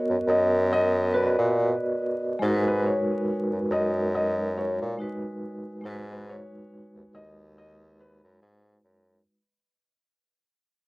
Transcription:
0.00 1.08 B3 medium
0.00 1.09 F#4 medium
0.00 1.11 A#4 medium
0.00 0.24 C#5 medium
0.00 1.12 D#5 medium
0.10 0.17 F#2 soft
0.27 1.33 F#2 medium
0.27 0.67 D#5 medium
0.73 1.10 D#5 medium
1.12 2.42 F#4 soft
1.12 2.41 B4 medium
1.12 1.52 B4 medium
1.17 1.22 D5 soft
1.23 2.47 D#5 medium
1.38 1.73 A#2 medium
2.39 2.97 G#2 loud
2.39 4.93 G#3 medium
2.39 4.95 D#4 medium
2.44 4.96 F#4 medium
2.44 2.52 A#4 medium
2.54 5.00 B4 medium
2.68 2.83 B4 medium
2.86 3.67 C#5 medium
3.52 3.59 F#2 soft
3.71 4.77 F#2 medium
3.71 4.10 D#5 medium
4.15 4.53 D#5 medium
4.57 4.95 C#5 medium
4.81 4.96 A#2 medium
4.97 5.80 G#3 medium
4.97 5.83 D#4 soft
4.97 5.85 F#4 soft
5.01 5.86 B4 medium
5.81 6.40 G#2 loud
5.81 9.21 G#3 medium
5.81 9.23 D#4 medium
5.87 9.24 F#4 medium
5.87 9.26 B4 medium
6.11 6.27 B4 medium
6.29 7.10 C#5 medium
6.95 7.02 D#2 soft
7.13 8.19 D#2 medium
7.13 7.53 D#5 medium
7.58 7.96 D#5 medium
8.00 8.38 B4 medium
8.23 8.38 F#2 medium
8.42 8.77 G#2 medium
8.84 9.20 F#2 medium

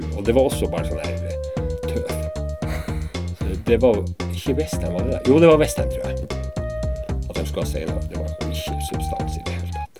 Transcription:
0.00 0.17 D#2 loud
0.12 closed hi-hat medium
0.25 0.44 D2 medium
0.25 1.32 D5 loud
0.25 closed hi-hat medium
0.39 closed hi-hat soft
0.52 0.70 D#2 loud
0.52 kick medium
0.52 closed hi-hat medium
0.65 closed hi-hat medium
0.78 0.96 D#2 loud
0.78 kick medium
0.78 closed hi-hat medium
0.91 closed hi-hat medium
1.04 1.32 F2 medium
1.04 snare loud
1.04 closed hi-hat medium
1.17 closed hi-hat medium
1.30 1.49 D2 medium
1.30 1.58 C5 medium
1.30 closed hi-hat medium
1.44 closed hi-hat soft
1.57 1.75 D#2 loud
1.57 1.82 B4 loud
1.57 kick loud
1.57 closed hi-hat medium
1.70 closed hi-hat medium
1.83 2.02 D#2 loud
1.83 2.07 B4 medium
1.83 closed hi-hat medium
1.96 closed hi-hat medium
2.09 2.28 D#2 loud
2.09 2.34 D#5 loud
2.09 snare loud
2.09 closed hi-hat medium
2.23 closed hi-hat medium
2.36 2.54 D2 medium
2.36 2.85 D#5 loud
2.36 closed hi-hat medium
2.49 closed hi-hat soft
2.62 2.81 D#2 loud
2.62 kick medium
2.62 closed hi-hat medium
2.75 closed hi-hat medium
2.88 3.07 D#2 loud
2.88 kick medium
2.88 closed hi-hat medium
3.02 closed hi-hat medium
3.14 3.33 F2 medium
3.14 snare loud
3.14 closed hi-hat medium
3.28 closed hi-hat medium
3.41 3.59 D#2 medium
3.41 kick medium
3.41 closed hi-hat medium
3.54 closed hi-hat soft
3.67 3.86 F2 loud
3.67 kick loud
3.67 closed hi-hat medium
3.81 closed hi-hat medium
3.94 4.12 F2 loud
3.94 closed hi-hat medium
4.07 closed hi-hat medium
4.20 4.38 F2 loud
4.20 snare loud
4.20 closed hi-hat medium
4.33 closed hi-hat medium
4.46 4.65 D#2 loud
4.46 5.53 D#5 loud
4.46 closed hi-hat medium
4.60 closed hi-hat soft
4.73 4.91 F2 loud
4.73 kick medium
4.73 closed hi-hat medium
4.86 closed hi-hat medium
4.99 5.17 F2 loud
4.99 kick medium
4.99 closed hi-hat medium
5.12 closed hi-hat medium
5.25 5.44 G2 medium
5.25 snare loud
5.25 closed hi-hat medium
5.38 closed hi-hat medium
5.51 5.70 A#1 medium
5.51 5.79 D5 loud
5.51 closed hi-hat medium
5.65 closed hi-hat soft
5.78 5.96 C2 loud
5.78 6.03 C5 loud
5.78 kick loud
5.78 closed hi-hat medium
5.91 closed hi-hat medium
6.04 6.23 C2 loud
6.04 6.16 C5 medium
6.04 closed hi-hat medium
6.17 closed hi-hat medium
6.30 6.49 C2 loud
6.30 6.55 D#5 loud
6.30 snare loud
6.30 closed hi-hat medium
6.44 closed hi-hat medium
6.56 6.85 A#1 loud
6.56 7.06 D#5 loud
6.56 kick medium
6.56 closed hi-hat medium
6.70 closed hi-hat soft
6.83 7.02 C2 loud
6.83 kick medium
6.83 closed hi-hat medium
6.96 closed hi-hat medium
7.09 7.28 C2 loud
7.09 kick medium
7.09 closed hi-hat medium
7.23 closed hi-hat medium
7.35 7.54 D2 loud
7.35 snare loud
7.35 closed hi-hat medium
7.49 closed hi-hat medium
7.62 7.80 D2 loud
7.62 kick medium
7.62 closed hi-hat medium
7.75 closed hi-hat soft
7.88 8.07 D#2 loud
7.88 8.00 D#5 medium
7.88 kick loud
7.88 closed hi-hat medium
8.02 closed hi-hat medium
8.15 8.33 D#2 medium
8.15 8.69 D#5 medium
8.15 closed hi-hat medium
8.28 closed hi-hat medium
8.41 8.59 D#2 loud
8.41 snare loud
8.41 closed hi-hat medium
8.54 closed hi-hat medium
8.67 8.86 D2 loud
8.67 8.93 G5 loud
8.67 closed hi-hat medium
8.81 closed hi-hat soft
8.94 9.12 D#2 loud
8.94 9.43 G5 medium
8.94 kick medium
8.94 closed hi-hat medium
9.07 closed hi-hat medium
9.20 9.38 D#2 loud
9.20 kick medium
9.20 closed hi-hat medium
9.33 closed hi-hat medium
9.46 9.74 F2 medium
9.46 snare loud
9.46 closed hi-hat medium
9.59 closed hi-hat medium
9.72 9.86 D2 medium
9.72 9.86 G#5 loud
9.72 closed hi-hat medium

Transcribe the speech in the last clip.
Og det var også bare sånn her eh, tøv. Så det var ikke Westham, var det det? Jo, det var Westham, tror jeg. At de skulle ha Steinar. Det var jo ikke substans i det hele tatt.